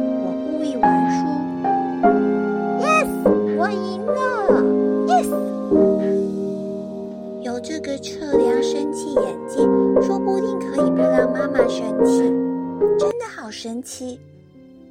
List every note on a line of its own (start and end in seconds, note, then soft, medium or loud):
0.00 0.78 D#2 soft
0.00 0.78 A#3 soft
0.00 0.78 C4 soft
0.00 0.84 C5 medium
0.00 0.82 D#5 medium
0.83 3.22 F2 soft
0.83 1.64 G#5 medium
1.64 2.04 G5 medium
2.03 3.22 G#3 soft
2.03 3.22 C4 soft
2.03 3.25 F5 medium
3.25 5.72 G#2 medium
3.25 4.08 C5 medium
4.08 4.49 D5 medium
4.48 5.72 G#3 soft
4.48 5.72 C4 soft
4.48 5.32 C5 medium
5.32 5.75 D5 medium
5.71 8.27 D#2 soft
5.71 8.28 D#3 soft
5.71 8.29 G3 soft
5.71 8.29 A#3 soft
5.75 7.05 D#5 medium
8.32 10.74 D#2 soft
8.32 9.16 A#4 medium
9.16 9.58 C5 medium
9.58 10.74 G3 soft
9.58 10.75 C4 soft
9.58 9.98 A#4 medium
9.96 10.77 C5 medium
10.78 13.11 F2 soft
10.78 10.98 D5 medium
10.99 11.19 D#5 medium
11.18 11.39 C5 medium
11.38 11.59 D5 medium
11.59 12.00 C5 medium
11.99 13.11 C4 soft
11.99 12.81 A#4 medium
12.81 13.01 G#4 medium
13.01 13.11 D5 medium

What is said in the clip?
我故意玩输。Yes，我赢了。Yes，有这个测量生气眼睛，说不定可以不让妈妈生气。真的好神奇。